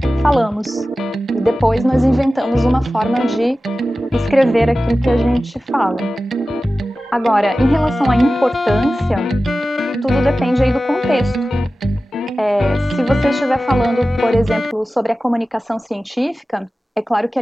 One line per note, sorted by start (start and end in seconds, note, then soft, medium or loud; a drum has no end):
0.03 0.30 C2 loud
0.03 0.31 A#3 medium
0.03 0.14 C4 medium
0.03 0.31 D4 medium
0.03 0.32 E4 medium
0.03 0.31 E4 medium
0.03 0.31 G4 loud
0.03 0.32 A#4 medium
0.03 0.33 D5 medium
0.20 muted clean electric guitar stroke soft
0.34 0.45 E3 medium
0.52 muted fingered electric bass stroke soft
0.52 muted clean electric guitar stroke soft
0.65 0.94 A#3 medium
0.65 0.94 D4 medium
0.65 0.94 E4 medium
0.65 0.94 A4 loud
0.65 muted clean electric guitar stroke soft
0.83 muted clean electric guitar stroke medium
0.97 1.09 G3 medium
0.97 1.14 E4 medium
0.97 1.15 A#4 medium
0.97 1.14 D5 medium
1.14 1.24 G3 medium
1.14 muted clean electric guitar stroke soft
1.28 1.56 A#3 medium
1.28 1.40 A#3 medium
1.28 1.56 D4 medium
1.28 1.56 E4 medium
1.28 1.57 G4 medium
1.28 muted clean electric guitar stroke soft
1.45 1.60 E4 medium
1.45 1.60 A#4 medium
1.45 1.60 D5 medium
1.45 muted fingered electric bass stroke soft
1.60 1.74 G1 medium
1.60 muted clean electric guitar stroke soft
1.77 1.87 G3 medium
1.77 muted clean electric guitar stroke soft
1.91 2.18 D2 medium
1.91 2.19 A#3 loud
1.91 2.19 D4 medium
1.91 2.20 E4 medium
1.91 2.20 G4 loud
1.91 muted clean electric guitar stroke soft
2.09 muted clean electric guitar stroke medium
2.23 2.35 C4 medium
2.41 2.54 E4 medium
2.41 2.55 A#4 medium
2.41 2.55 D5 medium
2.54 2.81 C2 loud
2.54 2.82 A#3 medium
2.54 2.82 D4 medium
2.54 2.82 E4 medium
2.54 2.71 E4 medium
2.54 2.82 A4 medium
2.54 2.72 A#4 medium
2.54 2.72 D5 medium
2.73 muted clean electric guitar stroke medium
2.86 2.97 E3 medium
2.86 muted clean electric guitar stroke soft
3.02 3.12 G3 medium
3.02 3.15 A#4 medium
3.02 3.14 D5 medium
3.02 muted fingered electric bass stroke soft
3.06 3.16 E4 medium
3.16 3.45 A#3 medium
3.16 3.28 C4 medium
3.16 3.45 D4 medium
3.16 3.45 E4 medium
3.16 3.34 E4 medium
3.16 3.45 G4 loud
3.16 3.35 A#4 medium
3.16 3.35 E5 loud
3.33 muted clean electric guitar stroke soft
3.50 muted clean electric guitar stroke soft
3.65 3.75 G3 medium
3.65 3.78 E4 soft
3.65 3.78 A#4 medium
3.65 3.77 D5 medium
3.79 3.91 A#3 medium
3.79 4.08 A#3 medium
3.79 4.08 D4 medium
3.79 4.08 E4 medium
3.79 4.08 A4 medium
3.79 muted clean electric guitar stroke soft
3.97 muted clean electric guitar stroke medium
3.97 muted fingered electric bass stroke soft
4.12 4.26 G1 medium
4.12 4.28 E4 medium
4.12 4.29 A#4 medium
4.12 4.28 D5 loud
4.28 4.38 G3 medium
4.28 muted clean electric guitar stroke soft
4.42 4.54 E3 medium
4.42 4.71 A#3 loud
4.42 4.71 D4 medium
4.42 4.71 E4 medium
4.42 4.71 G4 loud
4.42 muted clean electric guitar stroke soft
4.59 4.73 D2 medium
4.59 muted clean electric guitar stroke medium
4.75 4.89 A#1 medium
4.75 4.91 E4 medium
4.75 4.91 A#4 medium
4.75 4.92 E5 medium
4.90 5.07 B1 medium
4.90 5.01 A#3 medium
5.04 5.33 C2 medium
5.04 5.33 A#3 medium
5.04 5.16 C4 medium
5.04 5.33 D4 medium
5.04 5.18 D#4 medium
5.04 5.33 E4 medium
5.04 5.34 G4 loud
5.04 5.19 A4 medium
5.04 5.20 C#5 medium
5.18 5.35 E4 medium
5.18 5.36 A#4 medium
5.18 5.36 D5 medium
5.18 muted clean electric guitar stroke soft
5.37 5.48 E3 medium
5.54 muted clean electric guitar stroke medium
5.54 muted fingered electric bass stroke soft
5.68 5.96 A#3 loud
5.68 5.96 D4 medium
5.68 5.97 E4 medium
5.68 5.97 G4 loud
5.68 muted clean electric guitar stroke soft
5.86 muted clean electric guitar stroke soft
5.99 6.11 G3 medium
5.99 6.16 E4 medium
5.99 6.17 A#4 medium
5.99 6.16 D5 medium
6.17 6.28 G3 medium
6.17 muted clean electric guitar stroke soft
6.31 6.43 A#3 medium
6.31 6.59 A#3 medium
6.31 6.59 D4 medium
6.31 6.60 E4 medium
6.31 6.60 G4 medium
6.31 muted clean electric guitar stroke medium
6.48 6.62 E4 medium
6.48 6.63 A#4 medium
6.48 6.62 D5 medium
6.48 muted fingered electric bass stroke soft
6.63 6.78 G1 medium
6.63 6.79 G4 medium
6.63 muted clean electric guitar stroke medium
6.80 6.90 G3 medium
6.80 6.94 A#4 medium
6.80 muted clean electric guitar stroke soft
6.95 7.11 A#4 medium
6.95 7.11 C5 medium
6.95 7.11 G5 medium
6.95 muted clean electric guitar stroke soft
7.12 7.42 G4 medium
7.12 7.55 D5 medium
7.12 7.42 E5 medium
7.12 muted clean electric guitar stroke soft
7.26 7.37 C4 medium
7.43 7.73 E4 medium
7.43 7.58 E4 medium
7.43 7.58 A#4 medium
7.43 7.73 C5 medium
7.43 7.57 D5 medium
7.52 7.61 B3 medium
7.58 7.84 G1 loud
7.58 8.09 A#3 medium
7.58 7.74 B3 medium
7.58 7.75 F4 medium
7.58 7.74 A#4 medium
7.75 muted clean electric guitar stroke soft
7.88 8.00 F3 medium
7.88 muted clean electric guitar stroke soft
8.05 8.19 B1 medium
8.05 8.15 G3 medium
8.05 8.18 B3 medium
8.05 8.18 F4 medium
8.05 8.53 F4 loud
8.05 8.17 A#4 medium
8.20 8.32 B3 medium
8.20 8.42 B3 medium
8.20 8.42 F4 medium
8.20 8.42 B4 medium
8.36 muted clean electric guitar stroke soft
8.53 9.12 F4 loud
8.53 muted fingered electric bass stroke soft
8.53 muted clean electric guitar stroke soft
8.68 8.81 G1 loud
8.68 8.78 G3 medium
8.68 8.81 B3 medium
8.68 8.81 F4 medium
8.68 8.80 A#4 medium
8.83 8.94 A#3 medium
8.83 muted clean electric guitar stroke soft
9.01 9.13 F1 medium
9.01 muted clean electric guitar stroke medium
9.16 9.36 B3 loud
9.16 9.33 F4 loud
9.16 9.31 A#4 medium
9.31 9.44 G1 medium
9.31 9.41 G3 medium
9.31 muted clean electric guitar stroke soft
9.46 9.57 F3 medium
9.46 9.75 D4 loud
9.46 muted clean electric guitar stroke soft
9.63 muted clean electric guitar stroke soft
9.78 9.99 B3 medium
9.78 9.92 D4 loud
9.78 9.94 F4 medium
9.78 9.94 B4 medium
9.94 10.04 A#3 medium
9.94 muted clean electric guitar stroke soft
10.09 10.35 G1 loud
10.09 10.20 G3 medium
10.09 10.38 B3 medium
10.09 10.39 B3 loud
10.09 10.38 F4 medium
10.09 10.39 A#4 loud
10.25 muted clean electric guitar stroke soft
10.39 10.51 F3 medium
10.39 11.62 B3 loud
10.58 10.70 B1 medium
10.58 muted clean electric guitar stroke soft
10.71 muted clean electric guitar stroke medium
10.90 muted clean electric guitar stroke soft
11.03 11.15 G3 medium
11.03 11.20 B3 medium
11.03 11.20 F4 medium
11.03 11.19 A#4 loud
11.03 muted fingered electric bass stroke soft
11.20 11.33 G1 loud
11.20 11.30 G3 medium
11.20 muted clean electric guitar stroke medium
11.34 11.46 A#3 medium
11.34 muted clean electric guitar stroke soft
11.51 11.64 F1 medium
11.51 11.64 B3 medium
11.51 11.65 F4 medium
11.51 11.65 A#4 medium
11.65 muted clean electric guitar stroke soft
11.82 11.96 G1 medium
11.82 11.92 G3 medium
11.82 muted clean electric guitar stroke medium
11.96 muted clean electric guitar stroke soft
12.12 12.28 B3 medium
12.12 12.28 F4 medium
12.12 12.29 A#4 medium
12.28 12.40 B3 medium
12.28 muted clean electric guitar stroke soft
12.46 muted clean electric guitar stroke soft
12.60 12.87 G1 loud
12.60 12.76 B3 medium
12.60 13.06 D4 medium
12.60 12.77 F4 medium
12.60 12.76 A#4 medium
12.77 muted clean electric guitar stroke soft
12.91 13.03 F3 medium
12.91 muted clean electric guitar stroke soft
13.08 13.21 B1 medium
13.08 13.18 G3 medium
13.08 13.21 B3 soft
13.08 13.57 D4 loud
13.08 13.20 F4 medium
13.08 13.20 A#4 medium
13.23 13.34 B3 medium
13.23 13.39 B3 medium
13.23 13.40 F4 medium
13.23 13.40 B4 loud
13.38 muted clean electric guitar stroke soft
13.54 14.17 B3 loud
13.54 muted clean electric guitar stroke soft
13.54 muted fingered electric bass stroke soft
13.71 13.83 G1 loud
13.71 13.81 G3 medium
13.71 13.83 B3 medium
13.71 13.83 F4 medium
13.71 13.82 A#4 medium
13.85 13.97 A#3 medium
13.85 muted fingered electric bass stroke soft
13.85 muted clean electric guitar stroke soft
14.02 14.14 F1 medium
14.02 muted clean electric guitar stroke medium
14.17 14.34 B3 medium
14.17 14.32 B3 loud
14.17 14.34 F4 loud
14.17 14.33 A#4 loud
14.33 14.46 G1 loud
14.33 14.44 G3 medium
14.33 muted clean electric guitar stroke soft
14.48 14.59 F3 medium
14.48 14.71 D4 loud
14.48 muted clean electric guitar stroke soft
14.65 muted clean electric guitar stroke soft